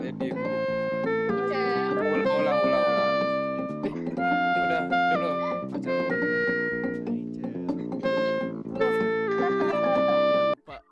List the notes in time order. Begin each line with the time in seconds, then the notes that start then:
Already playing: D4
0.07 G#1
0.20 C4
0.31 A1 C4
0.36 C5
0.45 D4
0.68 A1
0.92 A1
1.04 C4 A4
1.29 A3 G4
1.54 G4
1.65 C4
1.75 C2
1.91 D4
2.00 G2 A4
2.15 C4
2.24 C2 C4 C5
2.39 D4
2.51 D5
2.63 C2 C4
2.87 C2
2.97 C4
3.21 muted steel-string acoustic guitar stroke
3.58 C4
3.69 D2
3.83 D4
3.94 E2
4.06 C4
4.17 F2 C4 F5
4.31 D4
4.55 F2 C4
4.79 F2
4.90 C4 F5
5.14 D5, muted steel-string acoustic guitar stroke
5.51 C4
5.62 C2
5.74 D4
5.86 F2 C5
6.00 C4
6.09 A#1 C4 A#4
6.22 D4
6.47 A#1 C4
6.72 A#1
6.84 C4
7.07 A#3
7.44 C4
7.55 F2
7.68 D4
7.79 A#1
7.92 C4
8.03 A1 C4 C5
8.17 D4
8.41 A1 C4
8.65 A1
8.75 C4
8.80 A4
9.00 A3
9.28 G4
9.38 C4
9.50 C2
9.61 D4
9.73 A1 D5
9.86 C4
9.95 C2 C4
10.09 D4
10.34 C2 C4